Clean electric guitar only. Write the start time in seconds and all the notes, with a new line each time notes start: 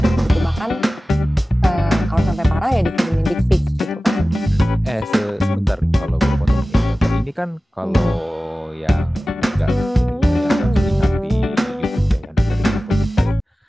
0.03 C4 G4 C5
0.17 muted clean electric guitar stroke
0.30 G3 D4 F#4
0.44 muted clean electric guitar stroke
0.57 muted clean electric guitar stroke
0.70 G3 D4 F#4
0.84 muted clean electric guitar stroke
0.98 muted clean electric guitar stroke
1.10 G3 D4 G4
1.24 muted clean electric guitar stroke
1.37 muted clean electric guitar stroke
1.51 muted clean electric guitar stroke
1.64 G3 D4 G4
1.78 G3 D4 F#4
1.91 G3 D4 F#4
2.05 muted clean electric guitar stroke
2.18 G3 D4 G4
2.32 muted clean electric guitar stroke
2.45 G3 D4 F#4
2.58 muted clean electric guitar stroke
2.73 muted clean electric guitar stroke
2.85 G3 D4 F#4
3.14 muted clean electric guitar stroke
3.26 G3 D4 G4
3.39 muted clean electric guitar stroke
3.53 muted clean electric guitar stroke
3.67 muted clean electric guitar stroke
3.80 G3 D4 G4
3.94 muted clean electric guitar stroke
4.08 G3 D4 F#4
4.35 G3 D4 G4
4.47 muted clean electric guitar stroke
4.61 C#4 G4 B4
4.75 muted clean electric guitar stroke
4.89 muted clean electric guitar stroke
5.02 C#4 G4 B4
5.16 muted clean electric guitar stroke
5.29 muted clean electric guitar stroke
5.41 C#4 G4 C#5
5.55 muted clean electric guitar stroke
5.68 muted clean electric guitar stroke
5.94 C#4 G4 C#5
6.08 muted clean electric guitar stroke
6.21 C#4 G4 B4
6.35 muted clean electric guitar stroke
6.49 C#4 G4 C#5
6.62 muted clean electric guitar stroke
6.74 C#4 G4 C#5
7.02 C#4 G4 C#5
7.95 C#4 G4 C#5
8.89 G3 D4 F#4
9.02 muted clean electric guitar stroke
9.15 muted clean electric guitar stroke
9.27 G3 D4 F#4
9.42 muted clean electric guitar stroke
9.54 muted clean electric guitar stroke
9.68 G3 D4 G4
9.82 muted clean electric guitar stroke
9.95 muted clean electric guitar stroke
10.08 muted clean electric guitar stroke
10.22 G3 D4 G4
10.35 G3 D4 F#4
10.49 G3 D4 F#4
10.62 muted clean electric guitar stroke
10.76 G3 D4 G4
10.90 muted clean electric guitar stroke
11.03 G3 D4 F#4
11.17 muted clean electric guitar stroke
11.31 muted clean electric guitar stroke
11.43 G3 D4 F#4
11.56 muted clean electric guitar stroke
11.70 muted clean electric guitar stroke
11.83 G3 D4 G4
11.96 muted clean electric guitar stroke
12.11 muted clean electric guitar stroke
12.24 muted clean electric guitar stroke
12.37 G3 D4 G4
12.50 G3 D4 F#4
12.64 G3 D4 F#4
12.78 muted clean electric guitar stroke
12.90 G3 D4 G4
13.04 muted clean electric guitar stroke
13.17 C#4 G4 B4
13.31 muted clean electric guitar stroke